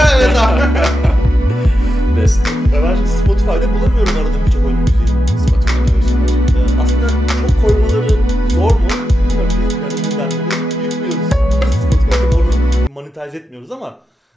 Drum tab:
HH |------------------------------------------------|------------------------------------------------|------------------------------------------------|x-----x-----x-----x-----x-----x-----x-----x-----|
CP |------------------------x-----------------------|------------------------x-----------------------|------------------------x-----------------------|------------------------x-----------------------|
SD |------------------------------------------------|------------------------------------------------|------------------------------------------------|------------------------------------------------|
BD |o-----------------------------o-----o-----------|o-----------------o-----------o-----------------|o-----------------o-----------------o-----------|o-----------------o-----------o-----------------|

HH |x-----x-----x-----x-----x-----x-----x-----x-----|x-----x-----x-----x-----x-----x-----x-----x-----|x-----x-x-x-x-----x-----x-----x-----x-----x-----|x-----x-----x-----x-----x-----x-----x-----x-----|
CP |------------------------x-----------------------|------------------------x-----------------------|------------------------x-----------------------|------------------------x-----------------------|
SD |------------------------------------------------|------------------------------------------------|------------------------------------------------|---------r--------------------------------------|
BD |o-----------------------------o-----o-----------|o-----------------o-----------o-----------------|------------------------------------------------|o-----------------o-----------o-----------------|